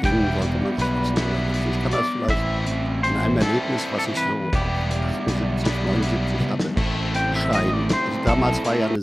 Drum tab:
CC |------------|------------|------------|x-----------|
HH |x-x-x-x-x-x-|x-x-x-x-x-x-|x-x-x-x-x---|--x-x-x-x-x-|
SD |------o-----|------o-----|------o----o|------o-----|
T1 |------------|------------|----------o-|------------|
BD |o-----------|o-----------|o-----------|o-------o---|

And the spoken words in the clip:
denen sollte man sich auseinandersetzen. Ich kann das vielleicht an einem Erlebnis, was ich so auch 78, 79 hatte, beschreiben. Also damals war ja eine